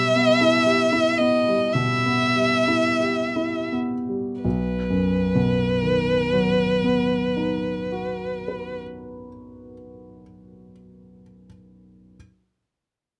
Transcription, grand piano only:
0.00 1.71 B2 soft
0.00 0.30 G3 soft
0.16 0.55 B3 soft
0.41 0.81 E4 soft
0.66 1.08 G4 soft
0.92 1.35 E4 soft
1.20 1.63 B3 soft
1.48 1.93 G3 soft
1.75 4.40 B2 soft
2.06 2.54 B3 soft
2.35 2.86 G3 soft
2.68 3.20 E4 soft
3.00 3.56 G4 soft
3.36 3.94 E4 soft
3.72 4.30 B3 soft
4.09 4.44 G3 soft
4.45 8.83 B1 soft
4.90 9.29 F#2 soft
5.35 9.74 B2 soft
5.82 10.21 D#3 soft
6.33 10.71 F#3 soft
6.84 11.22 B3 soft
7.37 11.45 D#4 soft
7.92 11.45 F#4 soft
8.48 11.45 B4 soft

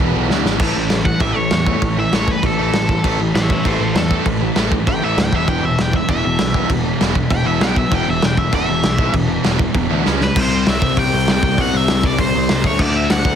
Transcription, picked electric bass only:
0.00 0.13 E1 medium
0.15 0.29 B1 medium
0.30 0.44 D2 loud
0.45 0.59 G#1 medium
0.60 0.72 A1 loud
0.76 0.88 A1 medium
0.91 1.14 A1 medium
1.20 1.32 A1 loud
1.37 1.48 A1 medium
1.52 1.75 E2 medium
1.82 2.05 A1 medium
2.13 2.36 A1 medium
2.43 2.55 A1 loud
2.58 2.70 A1 medium
2.73 2.96 A1 medium
3.04 3.16 A1 loud
3.19 3.31 A1 loud
3.34 3.58 A1 medium
3.65 3.77 A1 medium
3.79 3.91 A1 medium
3.95 4.18 E2 medium
4.26 4.49 A1 loud
4.56 4.80 A1 medium
4.87 4.99 A1 loud
5.02 5.14 A1 medium
5.17 5.29 D2 medium
5.33 5.45 E1 medium
5.48 5.60 E1 medium
5.64 5.75 E1 loud
5.78 6.02 E1 medium
6.09 6.21 E1 medium
6.25 6.36 E1 medium
6.41 6.64 B1 loud
6.70 6.93 E1 loud
7.01 7.24 E1 medium
7.31 7.43 E1 loud
7.46 7.61 E1 medium
7.61 7.84 B1 loud
7.92 8.03 E1 loud
8.08 8.20 E1 medium
8.23 8.46 E1 loud
8.53 8.65 E1 loud
8.69 8.81 E1 medium
8.85 9.07 B1 loud
9.14 9.37 E1 loud
9.45 9.68 E1 medium
9.75 9.87 E1 loud
9.91 10.02 D2 loud
10.07 10.29 C#2 loud
10.36 10.63 C2 loud
10.68 10.81 C2 medium
10.82 10.96 C2 medium
10.97 11.11 C2 loud
11.13 11.26 C2 medium
11.29 11.42 C2 loud
11.43 11.56 C2 loud
11.58 11.71 C2 loud
11.73 11.87 C2 loud
11.90 12.03 C2 medium
12.04 12.17 C2 medium
12.19 12.32 C2 loud
12.35 12.48 C2 medium
12.50 12.63 C2 loud
12.64 12.78 D2 medium
12.79 13.06 D2 loud
13.11 13.24 D2 loud
13.25 13.35 D2 loud

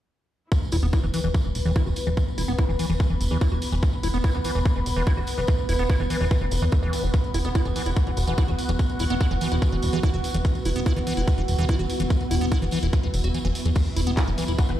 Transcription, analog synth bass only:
0.72 0.79 E1 medium
0.83 0.89 E1 medium
1.03 1.10 E1 medium
1.24 1.31 E1 medium
1.45 1.51 E1 medium
1.55 1.62 E1 medium
1.65 1.72 E1 medium
1.86 1.93 E1 medium
2.07 2.13 E1 medium
2.38 2.44 E1 medium
2.48 2.55 E1 medium
2.69 2.75 E1 medium
2.90 2.96 E1 medium
3.10 3.17 E1 medium
3.21 3.27 E1 medium
3.31 3.37 E2 medium
3.52 3.58 D1 medium
3.72 3.79 E1 medium
4.03 4.10 E1 medium
4.14 4.20 E1 medium
4.34 4.41 E1 medium
4.55 4.62 E1 medium
4.76 4.82 E1 medium
4.86 4.93 E1 medium
4.97 5.03 E1 medium
5.17 5.24 E1 medium
5.38 5.44 E1 medium
5.69 5.75 E1 medium
5.79 5.86 E1 medium
6.00 6.06 E1 medium
6.21 6.27 E1 medium
6.41 6.48 E1 medium
6.52 6.58 E1 medium
6.62 6.68 E2 medium
6.83 6.89 D1 medium
7.03 7.10 E1 medium
7.34 7.41 E1 medium
7.45 7.51 E1 medium
7.65 7.72 E1 medium
7.86 7.93 E1 medium
8.07 8.13 E1 medium
8.17 8.24 E1 medium
8.28 8.34 E1 medium
8.48 8.55 E1 medium
8.69 8.75 E1 medium
9.00 9.06 E1 medium
9.10 9.17 E1 medium
9.31 9.37 E1 medium
9.52 9.58 E1 medium
9.72 9.79 E1 medium
9.83 9.89 E1 medium
9.93 10.00 E2 medium
10.14 10.20 D1 medium
10.34 10.41 E1 medium
10.65 10.72 E1 medium
10.76 10.82 E1 medium
10.96 11.03 E1 medium
11.17 11.24 E1 medium
11.38 11.44 E1 medium
11.48 11.55 E1 medium
11.59 11.65 E1 medium
11.79 11.86 E1 medium
12.00 12.06 E1 medium
12.31 12.37 E1 medium
12.41 12.48 E1 medium
12.62 12.68 E1 medium
12.83 12.89 E1 medium
13.03 13.10 E1 medium
13.14 13.20 E1 medium
13.24 13.31 E1 medium
13.45 13.51 E1 medium
13.65 13.72 E2 medium
13.96 14.03 E1 medium
14.07 14.13 E1 medium
14.28 14.34 E1 medium
14.48 14.55 E1 medium
14.69 14.75 E1 medium

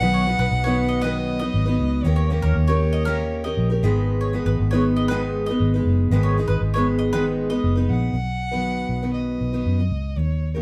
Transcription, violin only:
0.00 1.04 F#5 loud
1.03 2.05 D#5 medium
2.04 2.42 C#5 medium
2.44 3.79 C#5 medium
7.90 9.13 F#5 loud
9.14 10.19 D#5 medium
10.18 10.54 C#5 medium
10.55 10.62 C#5 medium

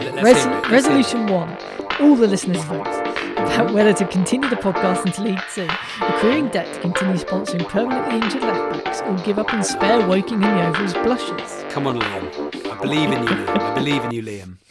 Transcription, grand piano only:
0.33 0.55 A#3 medium
0.33 0.54 D4 medium
0.33 0.54 F4 medium
0.33 0.55 A4 loud
0.84 2.83 A#3 medium
0.84 2.83 D4 medium
0.84 2.83 F4 medium
0.84 2.83 G4 medium
2.86 3.07 A#3 medium
2.86 3.07 D4 medium
2.86 3.07 F4 medium
2.86 3.07 A4 loud
3.37 3.65 A#3 medium
3.37 3.65 D4 medium
3.37 3.65 F4 medium
3.37 3.65 A4 medium
3.80 4.02 A#3 medium
3.80 4.02 D4 medium
3.80 4.02 F4 medium
3.80 4.02 A4 medium
4.75 4.96 A#3 medium
4.75 4.96 D4 medium
4.75 4.96 F4 medium
4.75 4.96 A4 loud
6.01 6.16 A#3 medium
6.01 6.16 D4 medium
6.01 6.16 F4 medium
6.01 6.16 A4 medium
6.21 6.36 A#3 medium
6.21 6.36 D4 medium
6.21 6.36 F4 medium
6.21 6.36 C5 medium
7.91 8.12 A#3 medium
7.91 8.12 D4 medium
7.91 8.12 F4 medium
7.91 8.12 A4 loud
8.42 8.71 A#3 medium
8.42 8.71 D4 medium
8.42 8.71 F4 medium
8.42 8.71 A4 medium
8.86 9.07 A#3 medium
8.86 9.07 D4 medium
8.86 9.07 F4 medium
8.86 9.07 A4 medium
9.80 10.02 A#3 medium
9.80 10.02 D4 medium
9.80 10.02 F4 medium
9.80 10.02 A4 loud
10.44 10.65 A#3 loud
10.44 10.65 D4 medium
10.44 10.65 F4 medium
10.44 10.65 A4 loud
10.95 12.93 A#3 medium
10.95 12.93 D4 medium
10.95 12.93 F4 medium
10.95 12.93 G4 medium
12.96 13.18 A#3 medium
12.96 13.18 D4 medium
12.96 13.18 F4 medium
12.96 13.18 A4 medium
13.47 13.76 A#3 medium
13.47 13.76 D4 medium
13.47 13.76 F4 medium
13.47 13.76 A4 medium
13.91 14.11 A#3 medium
13.91 14.11 D4 medium
13.91 14.11 F4 medium
13.91 14.11 A4 medium

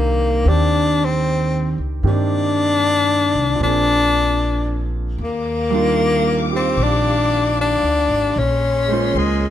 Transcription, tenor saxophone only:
0.00 0.50 A#3 medium
0.49 1.06 D4 loud
1.05 1.80 C4 medium
2.08 3.59 D4 medium
3.63 4.90 D4 medium
5.24 6.50 A#3 medium
6.56 6.84 C4 medium
6.83 7.59 D4 medium
7.61 8.40 D4 medium
8.39 9.19 C#4 medium
9.17 9.50 G#3 medium

